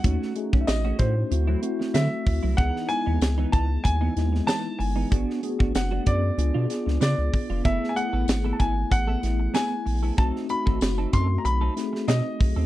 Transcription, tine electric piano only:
X:1
M:4/4
L:1/8
Q:"Swing 16ths" 1/4=95
K:C#m
V:1 name="Tine electric piano"
[A,CDF] [A,CDG]3 [A,=CEF] [A,CEF]3 | [B,DEG] [G,B,DE]3 z [G,B,DE]3 | [B,=DFG] [A,B,DFG]3 [B,D^EG] [B,DEG]3 | [A,B,EG] [A,B,EG]3 z [A,B,EG]3 |
[A,=CDF] [A,CDF]3 z [A,CDG]3 |]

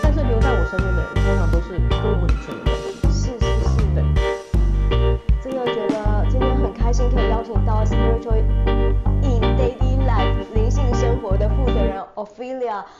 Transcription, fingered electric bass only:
X:1
M:4/4
L:1/16
Q:"Swing 16ths" 1/4=80
K:Gm
V:1 name="Fingered electric bass" clef=bass
G,,,2 A,,, z B,,, z G,,,2 z B,,, A,,,2 z4 | G,,, z B,,, C,, D,,2 z2 G,,,2 B,,, z4 z | G,,,2 A,,, z G,,,3 z G,,,2 A,,, z G,,,4 | G,,,2 B,,, z G,,,3 z G,,,2 B,,, z A,,,3 z |]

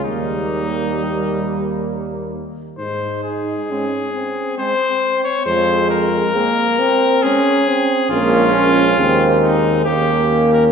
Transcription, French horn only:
X:1
M:3/4
L:1/8
Q:1/4=67
K:Ab
V:1 name="French horn"
G,4- G, z | E2 D C3 | A,2 B, C D C | B, D C z B,2 |]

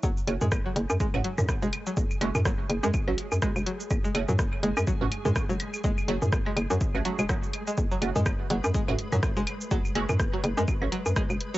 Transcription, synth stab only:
X:1
M:4/4
L:1/16
Q:"Swing 16ths" 1/4=124
K:F#m
V:1 name="Synth stab"
z2 [A,CF] z6 [A,CF] z6 | z2 [A,CF] z6 [A,CF] z6 | z2 [A,CF] z6 [A,CF] z6 | z2 [A,CF] z6 [A,CF] [A,CF] z4 z |
z2 [A,CF] z6 [A,CF] z6 | z2 [A,CF] z6 [A,CF] z6 |]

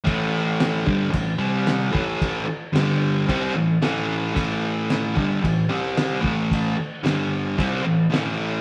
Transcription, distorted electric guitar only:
X:1
M:4/4
L:1/8
Q:1/4=112
K:Glyd
V:1 name="Distorted electric guitar" clef=bass
[A,,E,A,]3 [G,,D,G,] [A,,E,] [=C,G,=C]2 [A,,E,A,]- | [A,,E,A,] z [G,,D,G,]2 [=C,G,=C] [A,,E,] [A,,E,A,]2 | [A,,E,A,]3 [G,,D,G,] [A,,E,] [=C,G,=C]2 [A,,E,A,]- | [A,,E,A,] z [G,,D,G,]2 [=C,G,=C] [A,,E,] [A,,E,A,]2 |]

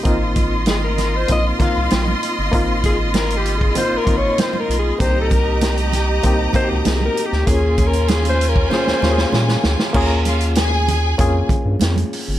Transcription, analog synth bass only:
X:1
M:4/4
L:1/16
Q:1/4=97
K:Ab
V:1 name="Analog synth bass" clef=bass
A,,,8 B,,,2 z C,, B,,,2 z G,,, | A,,,8 z A,,, A,,,2 z2 _C,,2 | C,,8 C,,2 z D,, C,,2 z =D,, | E,,8 z E,, E,,2 B,,2 =D,, z |
E,,8 F,,2 z G,, F,,2 z G,,, |]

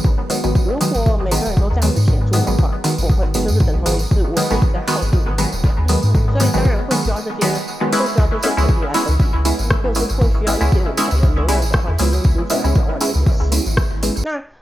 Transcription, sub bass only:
X:1
M:4/4
L:1/16
Q:"Swing 16ths" 1/4=118
K:G#m
V:1 name="Sub bass" clef=bass
G,,, z2 G,,, z3 G,,, z G,,,2 D,,,2 D,,2 G,,- | G,,3 G,,, z3 G,,,3 F,,, G,,2 B,,, G,,,2 | G,,, z2 G,,, z3 G,,, z G,,,2 D,,,2 D,,2 G,,- | G,,3 G,,, z3 G,,, z8 |
C,, z2 C,, z3 C,, z C,,2 G,,,2 G,,,2 G,,,- | G,,,3 C,, z3 C,,3 B,,, G,,,2 E,, C,,2 | C,, z2 C,, z3 C,, z C,,2 G,,,2 G,,,2 G,,, |]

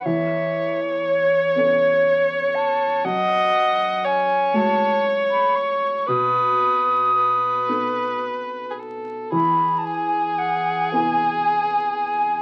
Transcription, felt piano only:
X:1
M:6/8
L:1/8
Q:3/8=39
K:E
V:1 name="Felt piano"
E,,3 [B,CA]3 | F,,3 [G,A,F]3 | B,,3 [B,DA]3 | E,,3 [B,EG]3 |]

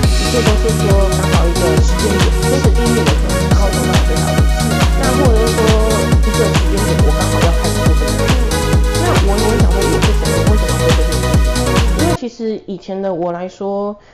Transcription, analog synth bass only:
X:1
M:4/4
L:1/16
Q:1/4=138
K:Ebm
V:1 name="Analog synth bass" clef=bass
z2 E,, E,, z2 E,, E,, z2 E,, E,, z2 B,,, E,, | z2 E,, E,, z2 E,, E,, z2 E,, E,, z2 B,,, E,, | z2 E,, E,, z2 E,, E,, z2 E,, E,, z2 B,,, E,, | z2 E,, E,, z2 E,, E,, z2 E,, E,, z2 B,,, E,, |
z2 A,,, A,,, z2 A,,, A,,, z2 A,,, A,,, z2 E,, A,,, | z2 A,,, A,,, z2 A,,, A,,, z2 A,,, A,,, z2 E,, A,,, | z2 =B,,, B,,, z2 B,,, B,,, z2 B,,, B,,, z2 ^F,,, B,,, |]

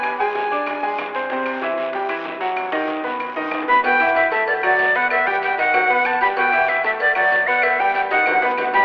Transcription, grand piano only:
X:1
M:4/4
L:1/8
Q:1/4=190
K:Em
V:1 name="Grand piano"
[B,Bb] [^G,^G^g]2 [Ddd']2 [G,Gg]2 [Ccc'] | [C,Cc]2 [E,Ee]2 [G,Gg] [E,Ee]2 [F,Ff]- | [F,Ff] [^D,^D^d]2 [B,Bb]2 [D,Dd]2 [B,Bb] | [B,,B,B] [E,Ee]2 [A,Aa]2 [F,Ff]2 [B,Bb]- |
[B,Bb] [G,Gg]2 [^D,^D^d] [F,Ff] [B,Bb]2 [G,Gg] | [B,,B,B] [E,Ee]2 [A,Aa]2 [F,Ff]2 [B,Bb]- | [B,Bb] [G,Gg]2 [^D,^D^d] [F,Ff] [B,Bb]2 [G,Gg] |]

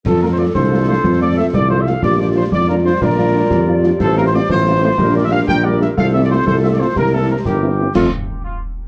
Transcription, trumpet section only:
X:1
M:6/8
L:1/16
Q:3/8=122
K:F
V:1 name="Trumpet section"
A2 B c d2 c4 c2- | c2 d2 e2 d2 c e f2 | d2 d2 c2 d2 B2 c2 | B8- B2 z2 |
A2 B c d2 c4 c2- | c2 d e f2 g2 d2 e2 | f2 e d c2 c2 e d c2 | B2 A2 B2 G6 |
F2 z8 z2 |]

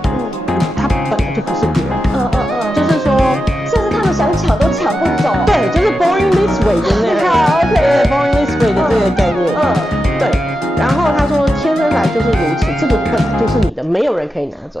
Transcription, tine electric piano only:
X:1
M:4/4
L:1/16
Q:1/4=105
K:C#dor
V:1 name="Tine electric piano"
[^B,D^EG]2 z [B,DEG]2 z [B,DEG]2 z2 [B,DEG]2 z [B,DEG]2 z | [^B,D^EG]2 z [B,DE=G]2 z [B,DE^G]2 z2 [B,DEG]2 z [B,DEG]2 z | [CDFA]2 z [CDFA]2 z [CDFB]2 z2 [CDFA]2 z [CDFA]2 z | [CDFA]2 z [CDFA]2 z [CDFA]2 z2 [CDFA]2 z [CDFA]2 z |
[^B,D^EG]2 z [B,DEG]2 z [B,DE=G]2 z2 [B,DE^G]2 z [B,DEG]2 z | [^B,D^EG]2 z [B,DEA]2 z [B,DEG]2 z2 [B,DEG]2 z [B,DEG]2 z |]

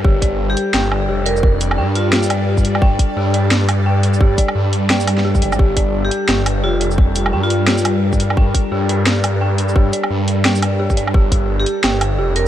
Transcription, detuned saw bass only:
X:1
M:4/4
L:1/16
Q:"Swing 16ths" 1/4=173
K:Gm
V:1 name="Detuned saw bass" clef=bass
G,,,6 z2 G,,,4 F,,,4- | F,,,4 G,,12- | G,,2 z2 G,,12- | G,,2 z2 G,,8- G,,2 F,,, A,,, |
G,,,6 z2 G,,,4 F,,,4- | F,,,4 G,,12- | G,,2 z2 G,,12- | G,,2 z2 G,,12 |
G,,,6 z2 G,,,4 F,,,4 |]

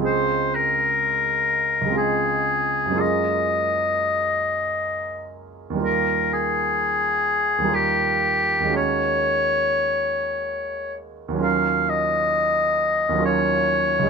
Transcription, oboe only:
X:1
M:3/4
L:1/8
Q:1/4=64
K:Db
V:1 name="Oboe"
c B3 A2 | e4- e z | B A3 =G2 | d4- d z |
f e3 d2 |]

